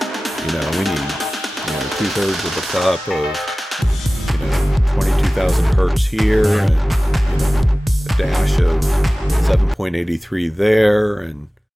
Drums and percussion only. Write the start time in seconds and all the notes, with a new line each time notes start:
0.01 snare
0.14 snare
0.25 snare, open hi-hat
0.38 snare
0.49 snare
0.62 snare
0.73 snare, open hi-hat
0.86 snare
0.96 snare
1.09 snare
1.20 snare, open hi-hat
1.33 snare
1.44 snare
1.57 snare
1.68 snare, open hi-hat
1.81 snare
1.92 snare
1.98 snare
2.05 snare
2.10 snare
2.15 snare, open hi-hat
2.22 snare
2.29 snare
2.34 snare
2.39 snare
2.46 snare
2.52 snare
2.58 snare
2.63 snare, open hi-hat
2.70 snare
2.76 snare
2.81 snare
3.34 snare
3.48 snare
3.58 snare
3.71 snare
3.82 kick, crash
4.06 kick, open hi-hat
4.29 kick, clap
4.53 clap, open hi-hat
4.77 kick
5.01 open hi-hat
5.25 kick, clap
5.49 open hi-hat
5.73 kick
5.96 kick, open hi-hat
6.20 kick, clap
6.44 open hi-hat
6.68 kick
6.91 kick, clap, open hi-hat
7.15 kick, clap
7.39 open hi-hat
7.63 kick
7.87 kick, open hi-hat
8.10 kick, clap
8.34 clap, open hi-hat
8.58 kick
8.82 open hi-hat
9.06 kick, clap
9.30 open hi-hat
9.53 kick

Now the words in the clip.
You know, we need, you know, two thirds of a cup of, you know, 22,000 hertz here and, you know, a dash of 7.83 there, and